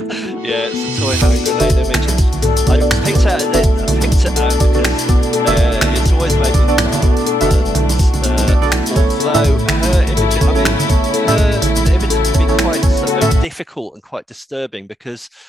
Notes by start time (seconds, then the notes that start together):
0.01 E4
0.25 F#4, reverse cymbal
0.49 A4
0.73 B3
0.87 high tom
0.97 E4, mid tom
1.12 mid tom
1.21 B1 B2 A3 B3 D4 F#4 A4 D5, kick, closed hi-hat, crash, muted conga, shaker
1.36 closed hi-hat, shaker
1.46 A4, open hi-hat
1.60 F#1 B3 D4 F#4 A4 E5, closed hi-hat, muted conga, high conga, shaker
1.70 A3, kick, closed hi-hat, shaker
1.84 shaker
1.94 B1 E4, finger snap, open hi-hat, high conga
2.08 closed hi-hat, muted conga, low conga, shaker
2.18 F#4, kick, closed hi-hat, shaker
2.32 B1, closed hi-hat, high conga, shaker
2.42 A4, open hi-hat, mid tom, muted conga, high conga
2.57 closed hi-hat, shaker
2.67 B1 B3 D4 F#4 A4 D5, kick, closed hi-hat, high conga, shaker
2.80 B3 D4 F#4 A4 D5, muted conga, shaker
2.91 E4, finger snap, open hi-hat, mid tom, low conga
3.04 closed hi-hat, high conga, shaker
3.15 B1 B3 D4 F#4 A4 D5, kick, closed hi-hat, muted conga, shaker
3.29 closed hi-hat, shaker
3.39 A4, open hi-hat
3.53 F#1 B3 D4 F#4 A4 E5, closed hi-hat, muted conga, high conga, shaker
3.63 A3, kick, closed hi-hat, shaker
3.78 shaker
3.88 B1 E4, open hi-hat, high conga
4.01 closed hi-hat, muted conga, low conga, shaker
4.12 F#4, kick, closed hi-hat, shaker
4.26 B1, closed hi-hat, low conga, shaker
4.36 A4, open hi-hat, muted conga
4.50 closed hi-hat, shaker
4.60 B1 B3 D4 F#4 A4 D5, kick, closed hi-hat, shaker
4.74 B3 D4 F#4 A4 D5, muted conga, shaker
4.84 E4, finger snap, open hi-hat, low conga
4.99 closed hi-hat, shaker
5.09 B1 B3 D4 F#4 A4 D5, kick, closed hi-hat, muted conga, shaker
5.23 closed hi-hat, shaker
5.33 A4, open hi-hat
5.47 F#1 B3 D4 F#4 A4 E5, closed hi-hat, muted conga, high conga, shaker
5.57 A3, kick, closed hi-hat, shaker
5.72 shaker
5.81 B1 E4, finger snap, open hi-hat, high conga
5.96 closed hi-hat, muted conga, low conga, shaker
6.05 F#4, kick, closed hi-hat, shaker
6.20 B1, closed hi-hat, high conga, shaker
6.29 A4, open hi-hat, mid tom, muted conga, high conga
6.44 closed hi-hat, shaker
6.54 B1 B3 D4 F#4 A4 D5, kick, closed hi-hat, high conga, shaker
6.68 B3 D4 F#4 A4 D5, muted conga, shaker
6.78 E4, finger snap, open hi-hat, mid tom, low conga
6.93 closed hi-hat, high conga, shaker
7.02 B1 B3 D4 F#4 A4 D5, kick, closed hi-hat, muted conga, shaker
7.17 closed hi-hat, shaker
7.26 A4, open hi-hat
7.41 F#1 B3 D4 F#4 A4 E5, closed hi-hat, muted conga, high conga, shaker
7.51 A3, kick, closed hi-hat, shaker
7.65 shaker
7.75 B1 E4, open hi-hat, high conga
7.89 closed hi-hat, muted conga, low conga, shaker
7.99 F#4, kick, closed hi-hat, shaker
8.14 B1, closed hi-hat, high conga, low conga, shaker
8.23 B3, open hi-hat, muted conga
8.38 closed hi-hat, low conga, shaker
8.47 B1 B3 D4 F#4 A4 D5, kick, closed hi-hat, shaker
8.62 B3 D4 F#4 A4 D5, muted conga, shaker
8.72 E4, finger snap, open hi-hat, low conga
8.86 closed hi-hat, shaker
8.95 A1 C#3 A3 B3 C#4 E4 A4 C#5, kick, closed hi-hat, muted conga, shaker
9.10 closed hi-hat, shaker
9.20 A4, open hi-hat
9.34 A2 A3 C#4 E4 A4 E5, closed hi-hat, muted conga, high conga, shaker
9.44 A3, kick, closed hi-hat, shaker
9.59 shaker
9.68 A1 E4, finger snap, open hi-hat, high conga
9.83 closed hi-hat, muted conga, low conga, shaker
9.93 F#4, kick, closed hi-hat, shaker
10.07 A1, closed hi-hat, high conga, shaker
10.17 A4, open hi-hat, mid tom, muted conga, high conga
10.31 closed hi-hat, shaker
10.40 A1 A3 B3 C#4 E4 A4 C#5, kick, closed hi-hat, high conga, shaker
10.55 A3 C#4 E4 A4 C#5, muted conga, shaker
10.65 E4, finger snap, open hi-hat, mid tom, low conga
10.79 closed hi-hat, high conga, shaker
10.89 A1 A3 B3 C#4 E4 A4 C#5, kick, closed hi-hat, muted conga, shaker
11.04 closed hi-hat, shaker
11.14 A4, open hi-hat
11.27 A2 A3 C#4 E4 A4 E5, closed hi-hat, muted conga, high conga, shaker
11.38 A3, kick, closed hi-hat, shaker
11.52 shaker
11.62 A1 E4, open hi-hat, high conga
11.76 closed hi-hat, muted conga, low conga, shaker
11.86 F#4, kick, closed hi-hat, shaker
11.99 A1, closed hi-hat, low conga, shaker
12.10 A4, open hi-hat, muted conga
12.25 closed hi-hat, shaker
12.34 A1 A3 B3 C#4 E4 A4 C#5, kick, closed hi-hat, shaker
12.48 A3 C#4 E4 A4 C#5, muted conga, shaker
12.59 E4, finger snap, open hi-hat, low conga
12.73 closed hi-hat, shaker
12.83 A1 A3 B3 C#4 E4 F#4 A4 C#5, kick, closed hi-hat, muted conga, shaker
12.97 closed hi-hat, shaker
13.07 A4, open hi-hat
13.21 A2 A3 C#4 E4 A4 E5, closed hi-hat, muted conga, high conga, shaker
13.31 A3, kick, closed hi-hat, shaker